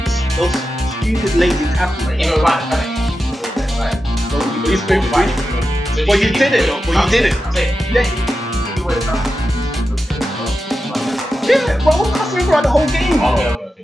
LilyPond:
<<
  \new Staff \with { instrumentName = "Overdriven electric guitar" } { \clef bass \time 4/4 \key bes \mixolydian \tempo 4 = 124 bes16 c16 c16 c4 bes,16 r16 c16 c16 bes,16 ees16 c16 g8 | c16 r8 ees16 c16 c16 bes8. f16 c16 r8. bes8 | r16 bes,16 bes,16 bes,4 g,16 r16 bes,16 bes,16 g,16 d16 bes,16 d8 | bes,16 r8 d16 g,16 bes,16 g8. d16 bes,16 r8. g8~ |
g16 bes,16 bes,16 bes,4 g,16 r16 bes,16 bes,16 g,16 d16 bes,16 d8 | bes,16 r8 d16 g,16 bes,16 g8. d16 bes,16 r8. g8 | r16 c16 c16 c4 bes,16 r16 c16 c16 bes,16 ees16 c16 g8 | }
  \new Staff \with { instrumentName = "Sub bass" } { \clef bass \time 4/4 \key bes \mixolydian c,8 r16 c,16 r8 c,16 r16 c,16 r16 g,,8 r16 c,8 r16 | c,8 r16 c,16 r8 c,16 r16 bes,,16 r16 c,16 r8 g,,8 r16 | bes,,8 r16 bes,,16 r8 bes,,16 r16 bes,,16 r16 f,,8 r16 bes,,8 r16 | bes,,8 r16 bes,,16 r8 bes,,16 r16 bes,,16 r16 f,,8 r16 bes,,8 r16 |
bes,,8 r16 bes,,16 r8 bes,,16 r16 bes,,16 r16 f,,8 r16 bes,,8 r16 | bes,,8 r16 bes,,16 r8 bes,,16 r2 r16 | c,8 r16 c,16 r8 c,16 r16 c,16 r16 g,,8 r16 c,8 r16 | }
  \new DrumStaff \with { instrumentName = "Drums" } \drummode { \time 4/4 <hh bd>8 <hh hho>16 hh16 <hc hh sn>8 <hh hho>16 hh16 <hh bd>16 <hh sn>16 <hh hho>16 <hh sn>16 <hc hh sn>16 hh16 <hh hho bd>16 hh16 | hh8 <hh hho>16 <hh bd>16 <hc hh sn>16 hh16 <hh hho sn>16 hh16 <hh hho>16 <hh bd>16 <hh hho bd>16 <hh sn>16 <hc hh>16 <hh sn>16 <hh hho>16 hh16 | <hh bd>8 <hh hho>16 hh16 <hc hh sn>8 <hh hho>16 hh16 <hh bd>16 <hh sn>16 <hh hho>16 <hh sn>16 <hc hh sn>16 hh16 <hh hho bd>16 hh16 | hh8 <hh hho>16 bd16 <hc hh sn>8 <hh hho sn>16 hh16 <hh hho>16 <hh bd>16 <hh hho bd>16 <hh sn>16 <hc hh bd>16 hh16 <hh hho>16 hh16 |
<hh bd>8 <hh hho>16 hh16 <hc hh sn>8 <hh hho>16 hh16 <hh bd>16 <hh sn>16 <hh hho>16 <hh sn>16 <hc hh sn>16 hh16 <hh hho bd>16 hh16 | hh16 hh16 <hh hho>16 bd16 <hc hh sn>8 <hh hho>16 hh16 <hh sn>16 hh16 <hh hho sn>32 <hh sn>32 <hh sn>32 <hh sn>32 <hc hh>16 <hh sn>16 <hh hho sn>16 <hh sn>16 | <hh bd>8 <hh hho>16 hh16 <hc hh sn>8 <hh hho>16 hh16 <hh bd>16 <hh sn>16 <hh hho>16 <hh sn>16 <hc hh sn>16 hh16 <hh hho bd>16 hh16 | }
>>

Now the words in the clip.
It's those stupid, lazy tackles. But bro. even without the penalty, we were still the better side. Bro, so you could have scored without him giving him. So But do you did it, though, but I'm you saying- didn't. I'm saying if he Yeah. Didn't, if he didn't give away the penalty, would you still be ripping it if we lost? If you like guys lost one? Yeah, bro. I was cussing him throughout the whole game, bro. Okay, okay, okay.